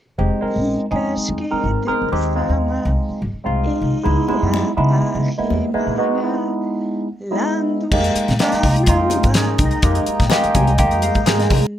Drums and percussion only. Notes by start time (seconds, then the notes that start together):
4.05 muted conga
4.29 high conga
4.54 high conga
5.02 muted conga
5.26 muted conga
5.50 high conga
5.74 muted conga
7.92 kick, crash, muted conga
8.04 closed hi-hat
8.16 closed hi-hat
8.28 snare, closed hi-hat
8.39 snare, closed hi-hat, high conga
8.52 snare, closed hi-hat
8.63 kick, open hi-hat, muted conga
8.76 closed hi-hat
8.86 kick, closed hi-hat, muted conga
9.10 closed hi-hat, muted conga, high conga
9.23 kick, closed hi-hat
9.34 snare, closed hi-hat, high conga
9.58 kick, closed hi-hat
9.71 closed hi-hat
9.82 kick, closed hi-hat, muted conga
9.95 closed hi-hat
10.06 closed hi-hat
10.20 kick, snare, closed hi-hat
10.30 snare, closed hi-hat, high conga
10.44 closed hi-hat
10.55 kick, closed hi-hat, muted conga, high conga
10.67 closed hi-hat
10.78 kick, closed hi-hat, muted conga
10.91 closed hi-hat
11.02 closed hi-hat, muted conga
11.15 kick, closed hi-hat
11.26 snare, closed hi-hat, high conga
11.40 snare, closed hi-hat
11.50 kick, open hi-hat, low conga